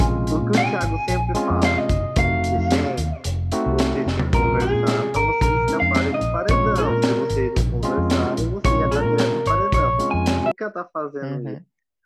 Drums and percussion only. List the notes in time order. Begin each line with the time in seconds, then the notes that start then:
0.00 kick, closed hi-hat
0.27 closed hi-hat
0.53 snare, closed hi-hat
0.81 closed hi-hat
1.08 closed hi-hat
1.35 closed hi-hat
1.62 snare, closed hi-hat
1.89 kick, closed hi-hat
2.16 kick, closed hi-hat
2.44 closed hi-hat
2.71 snare, closed hi-hat
2.97 closed hi-hat
3.24 closed hi-hat
3.52 closed hi-hat
3.79 snare, closed hi-hat
4.08 snare
4.20 floor tom
4.33 kick, closed hi-hat
4.60 closed hi-hat
4.87 snare, closed hi-hat
5.14 closed hi-hat
5.41 kick, closed hi-hat
5.68 closed hi-hat
5.95 snare, closed hi-hat
6.21 closed hi-hat
6.48 kick, closed hi-hat
6.76 closed hi-hat
7.02 snare, closed hi-hat
7.30 closed hi-hat
7.56 kick, closed hi-hat
7.83 closed hi-hat
8.10 snare, closed hi-hat
8.37 closed hi-hat
8.65 kick, closed hi-hat
8.92 closed hi-hat
9.18 snare, closed hi-hat
9.46 closed hi-hat
9.72 kick, closed hi-hat
9.99 closed hi-hat
10.26 snare, closed hi-hat